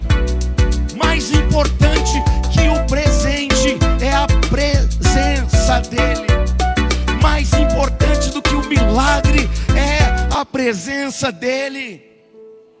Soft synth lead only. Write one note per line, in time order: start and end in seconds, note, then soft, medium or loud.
2.57 2.80 E5 loud
3.06 3.28 D5 medium
3.50 3.73 C5 medium
3.81 3.94 E5 medium
4.12 4.24 E5 medium
5.05 5.27 F#5 loud
5.53 5.76 E5 medium
5.98 6.20 E5 medium
6.29 6.42 D5 medium
6.60 6.72 F#5 medium
7.52 7.75 E5 loud
8.01 8.23 D5 medium
8.45 8.68 C5 medium
8.76 8.89 E5 medium
9.07 9.20 E5 medium
10.00 10.22 F#5 loud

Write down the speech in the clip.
mais importante que o presente é a presença dEle mais importante do que o milagre é a presença dEle.